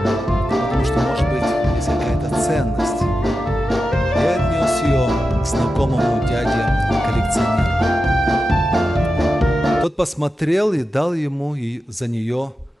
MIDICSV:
0, 0, Header, 1, 6, 480
1, 0, Start_track
1, 0, Key_signature, -1, "minor"
1, 0, Tempo, 456274
1, 294, Time_signature, 2, 2, 24, 8
1, 10351, End_track
2, 0, Start_track
2, 0, Title_t, "Violin"
2, 0, Program_c, 0, 40
2, 0, Note_on_c, 0, 69, 73
2, 179, Note_off_c, 0, 69, 0
2, 299, Note_on_c, 0, 65, 73
2, 464, Note_off_c, 0, 65, 0
2, 483, Note_on_c, 0, 69, 51
2, 550, Note_on_c, 0, 67, 77
2, 566, Note_off_c, 0, 69, 0
2, 773, Note_on_c, 0, 69, 86
2, 789, Note_off_c, 0, 67, 0
2, 903, Note_off_c, 0, 69, 0
2, 909, Note_on_c, 0, 69, 65
2, 1256, Note_on_c, 0, 74, 71
2, 1272, Note_off_c, 0, 69, 0
2, 1975, Note_off_c, 0, 74, 0
2, 2936, Note_on_c, 0, 64, 61
2, 3181, Note_on_c, 0, 65, 69
2, 3196, Note_off_c, 0, 64, 0
2, 3639, Note_on_c, 0, 69, 70
2, 3655, Note_off_c, 0, 65, 0
2, 3882, Note_on_c, 0, 70, 81
2, 3897, Note_off_c, 0, 69, 0
2, 4125, Note_on_c, 0, 72, 91
2, 4141, Note_off_c, 0, 70, 0
2, 4334, Note_on_c, 0, 74, 89
2, 4349, Note_off_c, 0, 72, 0
2, 4577, Note_off_c, 0, 74, 0
2, 4584, Note_on_c, 0, 76, 82
2, 5758, Note_off_c, 0, 76, 0
2, 6536, Note_on_c, 0, 77, 80
2, 6759, Note_off_c, 0, 77, 0
2, 6796, Note_on_c, 0, 79, 79
2, 6954, Note_off_c, 0, 79, 0
2, 6962, Note_on_c, 0, 81, 52
2, 7038, Note_on_c, 0, 79, 88
2, 7053, Note_off_c, 0, 81, 0
2, 7270, Note_on_c, 0, 77, 81
2, 7285, Note_off_c, 0, 79, 0
2, 7743, Note_off_c, 0, 77, 0
2, 7751, Note_on_c, 0, 76, 81
2, 7967, Note_off_c, 0, 76, 0
2, 7983, Note_on_c, 0, 77, 87
2, 8217, Note_on_c, 0, 79, 85
2, 8232, Note_off_c, 0, 77, 0
2, 8438, Note_off_c, 0, 79, 0
2, 8444, Note_on_c, 0, 79, 90
2, 8943, Note_on_c, 0, 81, 81
2, 8959, Note_off_c, 0, 79, 0
2, 9168, Note_on_c, 0, 77, 82
2, 9184, Note_off_c, 0, 81, 0
2, 9404, Note_on_c, 0, 74, 63
2, 9420, Note_off_c, 0, 77, 0
2, 9462, Note_on_c, 0, 76, 62
2, 9478, Note_off_c, 0, 74, 0
2, 9532, Note_on_c, 0, 74, 70
2, 9548, Note_off_c, 0, 76, 0
2, 9874, Note_off_c, 0, 74, 0
2, 9880, Note_on_c, 0, 70, 81
2, 10334, Note_off_c, 0, 70, 0
2, 10351, End_track
3, 0, Start_track
3, 0, Title_t, "Clarinet"
3, 0, Program_c, 1, 71
3, 0, Note_on_c, 1, 69, 85
3, 170, Note_off_c, 1, 69, 0
3, 291, Note_on_c, 1, 65, 86
3, 521, Note_on_c, 1, 67, 74
3, 537, Note_off_c, 1, 65, 0
3, 754, Note_on_c, 1, 69, 86
3, 769, Note_off_c, 1, 67, 0
3, 841, Note_on_c, 1, 67, 81
3, 857, Note_off_c, 1, 69, 0
3, 903, Note_on_c, 1, 69, 79
3, 919, Note_off_c, 1, 67, 0
3, 1111, Note_on_c, 1, 70, 73
3, 1127, Note_off_c, 1, 69, 0
3, 1226, Note_off_c, 1, 70, 0
3, 1232, Note_on_c, 1, 74, 93
3, 1921, Note_off_c, 1, 74, 0
3, 2929, Note_on_c, 1, 64, 81
3, 3038, Note_off_c, 1, 64, 0
3, 3156, Note_on_c, 1, 65, 85
3, 3394, Note_on_c, 1, 67, 67
3, 3410, Note_off_c, 1, 65, 0
3, 3637, Note_on_c, 1, 69, 83
3, 3653, Note_off_c, 1, 67, 0
3, 3873, Note_on_c, 1, 70, 83
3, 3889, Note_off_c, 1, 69, 0
3, 4123, Note_on_c, 1, 72, 96
3, 4139, Note_off_c, 1, 70, 0
3, 4349, Note_on_c, 1, 74, 85
3, 4365, Note_off_c, 1, 72, 0
3, 4599, Note_on_c, 1, 76, 102
3, 4614, Note_off_c, 1, 74, 0
3, 5808, Note_off_c, 1, 76, 0
3, 6556, Note_on_c, 1, 77, 83
3, 6790, Note_on_c, 1, 79, 100
3, 6806, Note_off_c, 1, 77, 0
3, 7265, Note_on_c, 1, 77, 85
3, 7281, Note_off_c, 1, 79, 0
3, 7746, Note_on_c, 1, 76, 101
3, 7762, Note_off_c, 1, 77, 0
3, 7960, Note_off_c, 1, 76, 0
3, 7966, Note_on_c, 1, 77, 96
3, 8233, Note_on_c, 1, 79, 86
3, 8249, Note_off_c, 1, 77, 0
3, 8461, Note_off_c, 1, 79, 0
3, 8467, Note_on_c, 1, 79, 113
3, 8908, Note_off_c, 1, 79, 0
3, 8957, Note_on_c, 1, 81, 107
3, 9202, Note_on_c, 1, 77, 86
3, 9217, Note_off_c, 1, 81, 0
3, 9434, Note_on_c, 1, 74, 81
3, 9450, Note_off_c, 1, 77, 0
3, 9898, Note_off_c, 1, 74, 0
3, 9904, Note_on_c, 1, 70, 92
3, 10157, Note_on_c, 1, 69, 79
3, 10173, Note_off_c, 1, 70, 0
3, 10351, Note_off_c, 1, 69, 0
3, 10351, End_track
4, 0, Start_track
4, 0, Title_t, "Hammered dulcimer"
4, 0, Program_c, 2, 15
4, 52, Note_on_c, 2, 60, 58
4, 60, Note_on_c, 2, 64, 57
4, 67, Note_on_c, 2, 67, 71
4, 173, Note_off_c, 2, 60, 0
4, 177, Note_off_c, 2, 64, 0
4, 180, Note_off_c, 2, 67, 0
4, 531, Note_on_c, 2, 62, 65
4, 532, Note_on_c, 2, 58, 66
4, 541, Note_on_c, 2, 67, 73
4, 652, Note_off_c, 2, 62, 0
4, 653, Note_off_c, 2, 58, 0
4, 657, Note_off_c, 2, 67, 0
4, 1009, Note_on_c, 2, 58, 57
4, 1017, Note_on_c, 2, 62, 64
4, 1018, Note_on_c, 2, 67, 64
4, 1131, Note_off_c, 2, 58, 0
4, 1135, Note_off_c, 2, 62, 0
4, 1136, Note_off_c, 2, 67, 0
4, 1485, Note_on_c, 2, 57, 67
4, 1486, Note_on_c, 2, 62, 62
4, 1497, Note_on_c, 2, 65, 78
4, 1609, Note_off_c, 2, 57, 0
4, 1609, Note_off_c, 2, 62, 0
4, 1615, Note_off_c, 2, 65, 0
4, 1968, Note_on_c, 2, 57, 66
4, 1974, Note_on_c, 2, 62, 61
4, 1981, Note_on_c, 2, 65, 72
4, 2091, Note_off_c, 2, 57, 0
4, 2094, Note_off_c, 2, 62, 0
4, 2097, Note_off_c, 2, 65, 0
4, 2440, Note_on_c, 2, 57, 77
4, 2444, Note_on_c, 2, 62, 60
4, 2450, Note_on_c, 2, 65, 82
4, 2567, Note_off_c, 2, 57, 0
4, 2569, Note_off_c, 2, 62, 0
4, 2572, Note_off_c, 2, 65, 0
4, 2922, Note_on_c, 2, 57, 48
4, 2928, Note_on_c, 2, 62, 51
4, 2933, Note_on_c, 2, 65, 66
4, 3048, Note_off_c, 2, 57, 0
4, 3051, Note_off_c, 2, 62, 0
4, 3054, Note_off_c, 2, 65, 0
4, 3401, Note_on_c, 2, 58, 60
4, 3409, Note_on_c, 2, 62, 56
4, 3413, Note_on_c, 2, 67, 72
4, 3528, Note_off_c, 2, 58, 0
4, 3532, Note_off_c, 2, 62, 0
4, 3534, Note_off_c, 2, 67, 0
4, 3887, Note_on_c, 2, 58, 62
4, 3894, Note_on_c, 2, 62, 51
4, 3898, Note_on_c, 2, 67, 63
4, 4011, Note_off_c, 2, 58, 0
4, 4015, Note_off_c, 2, 62, 0
4, 4016, Note_off_c, 2, 67, 0
4, 4373, Note_on_c, 2, 57, 65
4, 4381, Note_on_c, 2, 60, 58
4, 4388, Note_on_c, 2, 65, 78
4, 4494, Note_off_c, 2, 57, 0
4, 4498, Note_off_c, 2, 60, 0
4, 4502, Note_off_c, 2, 65, 0
4, 4851, Note_on_c, 2, 57, 63
4, 4856, Note_on_c, 2, 60, 49
4, 4856, Note_on_c, 2, 65, 73
4, 4973, Note_off_c, 2, 57, 0
4, 4975, Note_off_c, 2, 65, 0
4, 4976, Note_off_c, 2, 60, 0
4, 5347, Note_on_c, 2, 55, 84
4, 5351, Note_on_c, 2, 60, 72
4, 5354, Note_on_c, 2, 64, 79
4, 5463, Note_off_c, 2, 60, 0
4, 5465, Note_off_c, 2, 64, 0
4, 5793, Note_off_c, 2, 55, 0
4, 5806, Note_on_c, 2, 55, 68
4, 5812, Note_on_c, 2, 60, 65
4, 5813, Note_on_c, 2, 64, 81
4, 5934, Note_off_c, 2, 60, 0
4, 5934, Note_off_c, 2, 64, 0
4, 6108, Note_off_c, 2, 55, 0
4, 6282, Note_on_c, 2, 57, 83
4, 6283, Note_on_c, 2, 62, 64
4, 6294, Note_on_c, 2, 65, 92
4, 6409, Note_off_c, 2, 57, 0
4, 6409, Note_off_c, 2, 62, 0
4, 6415, Note_off_c, 2, 65, 0
4, 6777, Note_on_c, 2, 57, 66
4, 6781, Note_on_c, 2, 62, 57
4, 6790, Note_on_c, 2, 67, 59
4, 6896, Note_off_c, 2, 57, 0
4, 6898, Note_off_c, 2, 62, 0
4, 6903, Note_off_c, 2, 67, 0
4, 7243, Note_on_c, 2, 58, 66
4, 7249, Note_on_c, 2, 67, 68
4, 7252, Note_on_c, 2, 62, 64
4, 7370, Note_off_c, 2, 58, 0
4, 7373, Note_off_c, 2, 67, 0
4, 7374, Note_off_c, 2, 62, 0
4, 7722, Note_on_c, 2, 58, 62
4, 7726, Note_on_c, 2, 62, 55
4, 7730, Note_on_c, 2, 67, 67
4, 7849, Note_off_c, 2, 58, 0
4, 7851, Note_off_c, 2, 62, 0
4, 7853, Note_off_c, 2, 67, 0
4, 8196, Note_on_c, 2, 57, 70
4, 8201, Note_on_c, 2, 60, 68
4, 8209, Note_on_c, 2, 65, 75
4, 8326, Note_off_c, 2, 57, 0
4, 8328, Note_off_c, 2, 60, 0
4, 8333, Note_off_c, 2, 65, 0
4, 8692, Note_on_c, 2, 57, 58
4, 8692, Note_on_c, 2, 60, 56
4, 8702, Note_on_c, 2, 65, 69
4, 8814, Note_off_c, 2, 57, 0
4, 8814, Note_off_c, 2, 60, 0
4, 8818, Note_off_c, 2, 65, 0
4, 9179, Note_on_c, 2, 62, 66
4, 9180, Note_on_c, 2, 57, 71
4, 9190, Note_on_c, 2, 65, 88
4, 9297, Note_off_c, 2, 62, 0
4, 9298, Note_off_c, 2, 57, 0
4, 9302, Note_off_c, 2, 65, 0
4, 9645, Note_on_c, 2, 57, 68
4, 9651, Note_on_c, 2, 62, 57
4, 9661, Note_on_c, 2, 65, 70
4, 9770, Note_off_c, 2, 57, 0
4, 9773, Note_off_c, 2, 62, 0
4, 9778, Note_off_c, 2, 65, 0
4, 10135, Note_on_c, 2, 57, 69
4, 10135, Note_on_c, 2, 62, 66
4, 10141, Note_on_c, 2, 65, 84
4, 10255, Note_off_c, 2, 57, 0
4, 10255, Note_off_c, 2, 62, 0
4, 10258, Note_off_c, 2, 65, 0
4, 10351, End_track
5, 0, Start_track
5, 0, Title_t, "Fretless electric bass"
5, 0, Program_c, 3, 35
5, 294, Note_on_c, 3, 31, 109
5, 438, Note_off_c, 3, 31, 0
5, 774, Note_on_c, 3, 36, 86
5, 1062, Note_off_c, 3, 36, 0
5, 1252, Note_on_c, 3, 38, 108
5, 1396, Note_off_c, 3, 38, 0
5, 1727, Note_on_c, 3, 36, 75
5, 1946, Note_off_c, 3, 36, 0
5, 1970, Note_on_c, 3, 38, 80
5, 2187, Note_off_c, 3, 38, 0
5, 2200, Note_on_c, 3, 38, 90
5, 2492, Note_off_c, 3, 38, 0
5, 2686, Note_on_c, 3, 33, 64
5, 2977, Note_off_c, 3, 33, 0
5, 3166, Note_on_c, 3, 31, 99
5, 3457, Note_off_c, 3, 31, 0
5, 3651, Note_on_c, 3, 31, 67
5, 3941, Note_off_c, 3, 31, 0
5, 4131, Note_on_c, 3, 29, 112
5, 4420, Note_off_c, 3, 29, 0
5, 4623, Note_on_c, 3, 35, 71
5, 4909, Note_off_c, 3, 35, 0
5, 5105, Note_on_c, 3, 36, 120
5, 5247, Note_off_c, 3, 36, 0
5, 5341, Note_on_c, 3, 34, 82
5, 5555, Note_off_c, 3, 34, 0
5, 5582, Note_on_c, 3, 36, 71
5, 5796, Note_off_c, 3, 36, 0
5, 5830, Note_on_c, 3, 38, 79
5, 6040, Note_off_c, 3, 38, 0
5, 6060, Note_on_c, 3, 38, 107
5, 6347, Note_off_c, 3, 38, 0
5, 6549, Note_on_c, 3, 33, 78
5, 6833, Note_off_c, 3, 33, 0
5, 7026, Note_on_c, 3, 31, 109
5, 7311, Note_off_c, 3, 31, 0
5, 7500, Note_on_c, 3, 28, 78
5, 7787, Note_off_c, 3, 28, 0
5, 7976, Note_on_c, 3, 29, 107
5, 8264, Note_off_c, 3, 29, 0
5, 8458, Note_on_c, 3, 36, 88
5, 8745, Note_off_c, 3, 36, 0
5, 8940, Note_on_c, 3, 38, 109
5, 9082, Note_off_c, 3, 38, 0
5, 9170, Note_on_c, 3, 41, 89
5, 9388, Note_off_c, 3, 41, 0
5, 9427, Note_on_c, 3, 40, 76
5, 9637, Note_off_c, 3, 40, 0
5, 9652, Note_on_c, 3, 38, 85
5, 9870, Note_off_c, 3, 38, 0
5, 9899, Note_on_c, 3, 38, 127
5, 10186, Note_off_c, 3, 38, 0
5, 10351, End_track
6, 0, Start_track
6, 0, Title_t, "Drums"
6, 49, Note_on_c, 9, 38, 93
6, 154, Note_off_c, 9, 38, 0
6, 183, Note_on_c, 9, 38, 31
6, 288, Note_off_c, 9, 38, 0
6, 293, Note_on_c, 9, 36, 68
6, 398, Note_off_c, 9, 36, 0
6, 532, Note_on_c, 9, 38, 79
6, 637, Note_off_c, 9, 38, 0
6, 773, Note_on_c, 9, 36, 67
6, 878, Note_off_c, 9, 36, 0
6, 1011, Note_on_c, 9, 38, 87
6, 1117, Note_off_c, 9, 38, 0
6, 1251, Note_on_c, 9, 36, 64
6, 1356, Note_off_c, 9, 36, 0
6, 1490, Note_on_c, 9, 38, 75
6, 1595, Note_off_c, 9, 38, 0
6, 1729, Note_on_c, 9, 36, 72
6, 1729, Note_on_c, 9, 38, 48
6, 1834, Note_off_c, 9, 36, 0
6, 1834, Note_off_c, 9, 38, 0
6, 1838, Note_on_c, 9, 38, 43
6, 1943, Note_off_c, 9, 38, 0
6, 1967, Note_on_c, 9, 38, 67
6, 2073, Note_off_c, 9, 38, 0
6, 2084, Note_on_c, 9, 38, 71
6, 2189, Note_off_c, 9, 38, 0
6, 2204, Note_on_c, 9, 36, 61
6, 2310, Note_off_c, 9, 36, 0
6, 2317, Note_on_c, 9, 38, 27
6, 2422, Note_off_c, 9, 38, 0
6, 2435, Note_on_c, 9, 38, 75
6, 2540, Note_off_c, 9, 38, 0
6, 2552, Note_on_c, 9, 38, 27
6, 2657, Note_off_c, 9, 38, 0
6, 2688, Note_on_c, 9, 36, 63
6, 2793, Note_off_c, 9, 36, 0
6, 2924, Note_on_c, 9, 38, 82
6, 3029, Note_off_c, 9, 38, 0
6, 3171, Note_on_c, 9, 36, 72
6, 3276, Note_off_c, 9, 36, 0
6, 3407, Note_on_c, 9, 38, 80
6, 3512, Note_off_c, 9, 38, 0
6, 3653, Note_on_c, 9, 36, 61
6, 3758, Note_off_c, 9, 36, 0
6, 3890, Note_on_c, 9, 38, 93
6, 3996, Note_off_c, 9, 38, 0
6, 4136, Note_on_c, 9, 36, 69
6, 4241, Note_off_c, 9, 36, 0
6, 4368, Note_on_c, 9, 38, 83
6, 4473, Note_off_c, 9, 38, 0
6, 4622, Note_on_c, 9, 36, 74
6, 4727, Note_off_c, 9, 36, 0
6, 4853, Note_on_c, 9, 38, 81
6, 4958, Note_off_c, 9, 38, 0
6, 5103, Note_on_c, 9, 36, 73
6, 5208, Note_off_c, 9, 36, 0
6, 5335, Note_on_c, 9, 38, 81
6, 5441, Note_off_c, 9, 38, 0
6, 5582, Note_on_c, 9, 36, 68
6, 5687, Note_off_c, 9, 36, 0
6, 5815, Note_on_c, 9, 38, 81
6, 5921, Note_off_c, 9, 38, 0
6, 6060, Note_on_c, 9, 36, 71
6, 6166, Note_off_c, 9, 36, 0
6, 6187, Note_on_c, 9, 38, 27
6, 6292, Note_off_c, 9, 38, 0
6, 6298, Note_on_c, 9, 38, 79
6, 6403, Note_off_c, 9, 38, 0
6, 6544, Note_on_c, 9, 36, 63
6, 6649, Note_off_c, 9, 36, 0
6, 6788, Note_on_c, 9, 38, 75
6, 6894, Note_off_c, 9, 38, 0
6, 7023, Note_on_c, 9, 36, 70
6, 7128, Note_off_c, 9, 36, 0
6, 7263, Note_on_c, 9, 38, 84
6, 7369, Note_off_c, 9, 38, 0
6, 7379, Note_on_c, 9, 38, 27
6, 7484, Note_off_c, 9, 38, 0
6, 7501, Note_on_c, 9, 36, 72
6, 7606, Note_off_c, 9, 36, 0
6, 7737, Note_on_c, 9, 38, 87
6, 7842, Note_off_c, 9, 38, 0
6, 7980, Note_on_c, 9, 36, 70
6, 8085, Note_off_c, 9, 36, 0
6, 8216, Note_on_c, 9, 38, 92
6, 8321, Note_off_c, 9, 38, 0
6, 8458, Note_on_c, 9, 36, 69
6, 8563, Note_off_c, 9, 36, 0
6, 8702, Note_on_c, 9, 38, 96
6, 8807, Note_off_c, 9, 38, 0
6, 8939, Note_on_c, 9, 36, 84
6, 9044, Note_off_c, 9, 36, 0
6, 9182, Note_on_c, 9, 38, 93
6, 9287, Note_off_c, 9, 38, 0
6, 9314, Note_on_c, 9, 38, 31
6, 9419, Note_off_c, 9, 38, 0
6, 9421, Note_on_c, 9, 36, 77
6, 9526, Note_off_c, 9, 36, 0
6, 9664, Note_on_c, 9, 38, 83
6, 9769, Note_off_c, 9, 38, 0
6, 9900, Note_on_c, 9, 36, 81
6, 10006, Note_off_c, 9, 36, 0
6, 10136, Note_on_c, 9, 38, 81
6, 10241, Note_off_c, 9, 38, 0
6, 10351, End_track
0, 0, End_of_file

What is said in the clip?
и подумал, что, может быть, есть какая-то ценность. И отнес ее к знакомому дяде-коллекционеру. Тот посмотрел и дал ему за нее